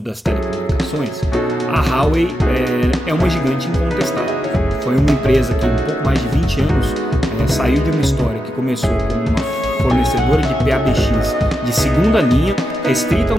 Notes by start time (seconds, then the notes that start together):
0.26 F#3 C#4 E4 G#4 A4, kick, closed hi-hat
0.43 closed hi-hat
0.53 closed hi-hat
0.69 kick, closed hi-hat
0.80 snare, clap, closed hi-hat
0.96 closed hi-hat
1.06 closed hi-hat
1.23 kick, closed hi-hat
1.32 B2 C#4 D#4 F#4 A4, closed hi-hat
1.50 closed hi-hat
1.60 closed hi-hat
1.76 kick, closed hi-hat
1.86 snare, clap, closed hi-hat
2.03 kick, closed hi-hat
2.14 closed hi-hat
2.30 closed hi-hat
2.40 A3 D#4 F#4 G#4, kick, closed hi-hat
2.47 B3
2.56 closed hi-hat
2.67 closed hi-hat
2.83 kick, closed hi-hat
2.93 snare, clap, closed hi-hat
3.09 closed hi-hat
3.19 C#3 B3 D#4 E4 G#4, kick, closed hi-hat
3.37 closed hi-hat
3.47 closed hi-hat
3.63 closed hi-hat
3.74 B3 G#4, kick, closed hi-hat
3.90 D#4 B4, closed hi-hat
4.01 E4 C#5, snare, clap, closed hi-hat
4.17 F#4 D#5, closed hi-hat
4.27 G#4 E5, closed hi-hat
4.44 E4 C#5, closed hi-hat
4.53 F#1 A3 C#4 E4 G#4, kick, closed hi-hat
4.71 closed hi-hat
4.82 closed hi-hat
4.98 A1, kick, closed hi-hat
5.08 A1 G#4 E5, snare, clap, closed hi-hat
5.24 A1 E4 C#5, closed hi-hat
5.35 closed hi-hat
5.51 C#4 A4, kick, closed hi-hat
5.61 B1 A3 C#4 D#4 F#4, closed hi-hat
5.78 closed hi-hat
5.89 closed hi-hat
6.05 C#2, kick, closed hi-hat
6.16 snare, clap, closed hi-hat
6.32 B1, kick, closed hi-hat
6.43 F#1, closed hi-hat
6.59 G1, closed hi-hat
6.69 G#1 G#3 A#3 D#4 F#4, kick, closed hi-hat
6.75 B3
6.86 closed hi-hat
6.96 closed hi-hat
7.12 B1, kick, closed hi-hat
7.23 snare, clap, closed hi-hat
7.39 C#2, closed hi-hat
7.49 C#2 G#3 B3 D#4 E4, kick, closed hi-hat
7.66 closed hi-hat
7.76 closed hi-hat
7.92 snare, closed hi-hat
8.03 C#3, kick, closed hi-hat
8.19 C#2, closed hi-hat
8.83 F#1 A3 C#4 E4 G#4, kick, closed hi-hat
9.00 closed hi-hat
9.10 closed hi-hat
9.26 A1, kick, closed hi-hat
9.37 C#5, snare, clap, closed hi-hat
9.53 closed hi-hat
9.64 A1, closed hi-hat
9.80 A1, kick, closed hi-hat
9.90 B1 C#4 D#4 F#4 A4 G#5, closed hi-hat
10.06 closed hi-hat
10.17 B1 F#5, closed hi-hat
10.33 kick, closed hi-hat
10.43 E5, snare, clap, closed hi-hat
10.60 B2, kick, closed hi-hat
10.71 C#4 D#4 F#4 A4, closed hi-hat
10.87 G1 D#5, closed hi-hat
10.97 G#1 B3 D#4 F#4 G#4, kick, closed hi-hat
11.14 closed hi-hat
11.25 closed hi-hat
11.41 G#1, kick, closed hi-hat
11.51 snare, clap, closed hi-hat
11.67 closed hi-hat
11.77 C#2 B3 D#4 E4 G#4, kick, closed hi-hat
11.94 closed hi-hat
12.04 closed hi-hat
12.21 closed hi-hat
12.31 B1, kick, closed hi-hat
12.47 closed hi-hat
12.58 snare, clap, closed hi-hat
12.75 closed hi-hat
12.84 B3 D#4 E4 B4, closed hi-hat
13.01 closed hi-hat
13.11 F#1 A3 C#4 E4 G#4, kick, closed hi-hat
13.27 closed hi-hat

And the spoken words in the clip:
das telecomunicações, a Huawei é, é uma gigante incontestável. Foi uma empresa que em pouco mais de 20 anos é, saiu de uma história que começou como uma fornecedora de PABX de segunda linha, restrita ao